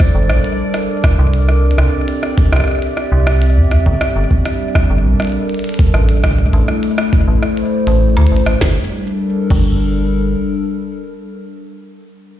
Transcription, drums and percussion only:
0.00 kick, cross-stick, closed hi-hat
0.30 cross-stick
0.44 closed hi-hat
0.74 cross-stick, closed hi-hat
1.04 kick, cross-stick, closed hi-hat
1.34 closed hi-hat
1.49 cross-stick
1.71 closed hi-hat
1.78 cross-stick
2.08 closed hi-hat
2.23 cross-stick
2.38 kick, closed hi-hat
2.52 cross-stick
2.56 cross-stick
2.60 cross-stick
2.64 cross-stick
2.68 cross-stick
2.71 cross-stick
2.75 cross-stick
2.79 cross-stick, closed hi-hat
2.97 cross-stick
3.27 cross-stick
3.42 closed hi-hat
3.71 cross-stick, closed hi-hat
3.86 kick
4.01 cross-stick
4.31 kick
4.45 cross-stick, closed hi-hat
4.75 kick, cross-stick
5.20 cross-stick, closed hi-hat
5.22 closed hi-hat
5.25 closed hi-hat
5.27 closed hi-hat
5.30 closed hi-hat
5.32 closed hi-hat
5.49 closed hi-hat
5.54 closed hi-hat
5.59 closed hi-hat
5.64 closed hi-hat
5.69 closed hi-hat
5.74 closed hi-hat
5.79 kick, closed hi-hat
5.94 cross-stick
6.09 closed hi-hat
6.24 kick, cross-stick
6.31 kick
6.39 kick
6.46 kick
6.53 closed hi-hat
6.68 cross-stick
6.83 closed hi-hat
6.98 cross-stick
7.13 kick, closed hi-hat
7.43 cross-stick
7.57 closed hi-hat
7.87 closed hi-hat
8.17 cross-stick, closed hi-hat
8.27 closed hi-hat
8.37 closed hi-hat
8.46 cross-stick, closed hi-hat
8.61 kick, snare
9.50 kick, crash

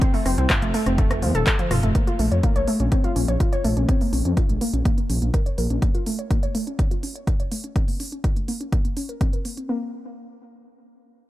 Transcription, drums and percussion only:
0.01 kick, closed hi-hat
0.14 open hi-hat
0.26 cross-stick, open hi-hat
0.38 closed hi-hat
0.50 kick, cross-stick, clap, closed hi-hat, mid tom
0.62 closed hi-hat
0.74 open hi-hat
0.86 cross-stick, closed hi-hat
0.98 kick, closed hi-hat
1.11 cross-stick, closed hi-hat
1.22 open hi-hat
1.35 closed hi-hat
1.47 kick, cross-stick, clap, closed hi-hat, high tom
1.59 closed hi-hat, high tom
1.71 cross-stick, mid tom, open hi-hat
1.83 closed hi-hat, mid tom
1.95 kick, closed hi-hat
2.07 closed hi-hat
2.19 open hi-hat
2.32 closed hi-hat
2.43 kick, closed hi-hat
2.56 closed hi-hat
2.68 open hi-hat
2.80 closed hi-hat
2.92 kick, closed hi-hat
3.04 closed hi-hat
3.16 open hi-hat
3.28 closed hi-hat
3.40 kick, closed hi-hat
3.53 closed hi-hat
3.64 open hi-hat
3.77 closed hi-hat
3.89 kick, closed hi-hat
4.01 open hi-hat
4.13 open hi-hat
4.25 closed hi-hat
4.37 kick, closed hi-hat
4.49 closed hi-hat
4.61 open hi-hat
4.74 closed hi-hat
4.85 kick, closed hi-hat
4.98 closed hi-hat
5.10 open hi-hat
5.22 closed hi-hat
5.34 kick, closed hi-hat
5.46 closed hi-hat
5.58 open hi-hat
5.70 closed hi-hat
5.82 kick, closed hi-hat
5.95 closed hi-hat
6.06 open hi-hat
6.19 closed hi-hat
6.31 kick, closed hi-hat
6.43 closed hi-hat
6.55 open hi-hat
6.67 closed hi-hat
6.79 kick, closed hi-hat
6.91 closed hi-hat
7.03 open hi-hat
7.16 closed hi-hat
7.27 kick, closed hi-hat
7.40 closed hi-hat
7.52 open hi-hat
7.64 closed hi-hat
7.76 kick, closed hi-hat
7.88 open hi-hat
8.00 open hi-hat
8.12 closed hi-hat
8.24 kick, closed hi-hat
8.36 closed hi-hat
8.48 open hi-hat
8.61 closed hi-hat
8.72 kick, closed hi-hat
8.85 closed hi-hat
8.97 open hi-hat
9.09 closed hi-hat
9.21 kick, closed hi-hat
9.33 closed hi-hat
9.45 open hi-hat
9.57 closed hi-hat

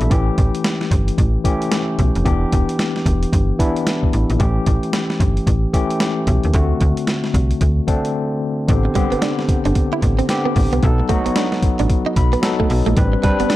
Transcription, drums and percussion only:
0.01 closed hi-hat
0.11 kick, closed hi-hat
0.38 kick, closed hi-hat
0.55 closed hi-hat
0.64 snare, closed hi-hat
0.81 snare
0.91 kick, closed hi-hat
1.08 closed hi-hat
1.18 kick, closed hi-hat
1.45 kick, closed hi-hat
1.62 closed hi-hat
1.72 snare, closed hi-hat
1.99 kick, closed hi-hat
2.15 closed hi-hat
2.26 kick, closed hi-hat
2.52 kick, closed hi-hat
2.69 closed hi-hat
2.79 snare, closed hi-hat
2.96 snare
3.06 kick, closed hi-hat
3.23 closed hi-hat
3.33 kick, closed hi-hat
3.59 kick, closed hi-hat
3.76 closed hi-hat
3.87 snare, closed hi-hat
4.03 kick
4.13 closed hi-hat
4.30 closed hi-hat
4.40 kick, closed hi-hat
4.66 kick, closed hi-hat
4.83 closed hi-hat
4.93 snare, closed hi-hat
5.10 snare
5.20 kick, closed hi-hat
5.37 closed hi-hat
5.47 kick, closed hi-hat
5.74 kick, closed hi-hat
5.90 closed hi-hat
6.00 snare, closed hi-hat
6.27 kick, closed hi-hat
6.43 closed hi-hat
6.54 kick, closed hi-hat
6.81 kick, closed hi-hat
6.97 closed hi-hat
7.07 snare, closed hi-hat
7.24 snare
7.34 kick, closed hi-hat
7.51 closed hi-hat
7.61 kick, closed hi-hat
7.88 kick, closed hi-hat
8.05 closed hi-hat
8.68 kick, closed hi-hat
8.95 kick, closed hi-hat
9.12 closed hi-hat
9.22 snare, closed hi-hat
9.39 snare
9.49 kick, closed hi-hat
9.65 closed hi-hat
9.75 kick, closed hi-hat
10.02 kick, closed hi-hat
10.19 closed hi-hat
10.29 snare, closed hi-hat
10.56 kick, open hi-hat
10.73 closed hi-hat
10.83 kick, closed hi-hat
11.09 kick, closed hi-hat
11.26 closed hi-hat
11.36 snare, closed hi-hat
11.52 snare
11.62 kick, closed hi-hat
11.79 closed hi-hat
11.90 kick, closed hi-hat
12.16 kick, closed hi-hat
12.33 closed hi-hat
12.43 snare, closed hi-hat
12.60 kick
12.70 open hi-hat
12.86 closed hi-hat
12.97 kick, closed hi-hat
13.23 kick, closed hi-hat
13.40 closed hi-hat
13.50 snare, closed hi-hat

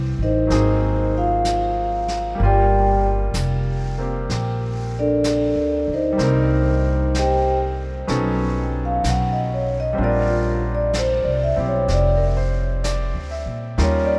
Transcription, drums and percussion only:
0.50 brush sweep, snare
1.45 brush sweep, snare, hi-hat pedal
2.08 snare
2.39 brush sweep
3.34 brush sweep, snare, hi-hat pedal
4.30 brush sweep, snare
5.24 brush sweep, snare, hi-hat pedal
6.19 brush sweep, snare
7.15 brush sweep, snare, hi-hat pedal
8.08 brush sweep, snare
9.04 brush sweep, snare, hi-hat pedal
9.99 brush sweep
10.93 brush sweep, snare, hi-hat pedal
11.88 brush sweep, snare
12.84 brush sweep, snare, hi-hat pedal
13.78 brush sweep, snare

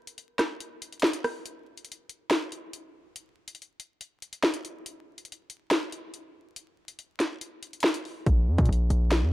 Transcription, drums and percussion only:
0.07 closed hi-hat
0.18 closed hi-hat
0.39 cross-stick, snare, closed hi-hat
0.60 closed hi-hat
0.82 closed hi-hat
0.92 closed hi-hat
1.00 snare, closed hi-hat
1.07 closed hi-hat
1.13 closed hi-hat
1.24 cross-stick, open hi-hat
1.46 closed hi-hat
1.77 closed hi-hat
1.85 closed hi-hat
1.92 closed hi-hat
2.09 closed hi-hat
2.31 snare, closed hi-hat
2.52 closed hi-hat
2.73 closed hi-hat
3.16 closed hi-hat
3.48 closed hi-hat
3.55 closed hi-hat
3.62 closed hi-hat
3.80 closed hi-hat
4.01 closed hi-hat
4.22 closed hi-hat
4.33 closed hi-hat
4.43 snare
4.54 closed hi-hat
4.65 closed hi-hat
4.86 closed hi-hat
5.18 closed hi-hat
5.25 closed hi-hat
5.32 closed hi-hat
5.50 closed hi-hat
5.71 snare, closed hi-hat
5.92 closed hi-hat
6.14 closed hi-hat
6.56 closed hi-hat
6.88 closed hi-hat
6.99 closed hi-hat
7.20 snare, closed hi-hat
7.41 closed hi-hat
7.63 closed hi-hat
7.73 closed hi-hat
7.80 snare, closed hi-hat
7.87 closed hi-hat
7.94 closed hi-hat
8.05 open hi-hat
8.26 kick, closed hi-hat
8.58 kick, closed hi-hat
8.65 closed hi-hat
8.73 closed hi-hat
8.90 closed hi-hat
9.11 snare, closed hi-hat

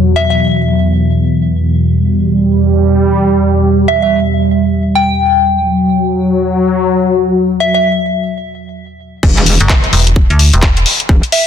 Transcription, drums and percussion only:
9.23 kick, crash
9.37 clap, closed hi-hat
9.46 open hi-hat
9.61 closed hi-hat
9.69 kick, clap
9.84 closed hi-hat
9.93 open hi-hat
10.07 closed hi-hat
10.16 kick
10.30 closed hi-hat
10.39 open hi-hat
10.54 closed hi-hat
10.62 kick, clap
10.77 closed hi-hat
10.86 open hi-hat
11.00 closed hi-hat
11.09 kick
11.23 closed hi-hat
11.32 open hi-hat

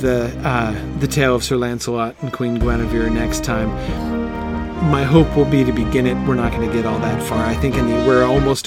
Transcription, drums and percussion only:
0.04 taiko
2.61 concert bass drum, taiko, crash
3.25 taiko
3.89 taiko
4.53 taiko
5.17 taiko
5.81 taiko
6.44 taiko
7.09 taiko mid
7.30 taiko high
7.51 taiko low
7.72 taiko
7.94 taiko rim
8.36 taiko

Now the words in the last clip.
the uh, the tale of Sir Lancelot and Queen Guinevere next time. My hope will be to begin it. We're not going to get all that far. I think in the we're almost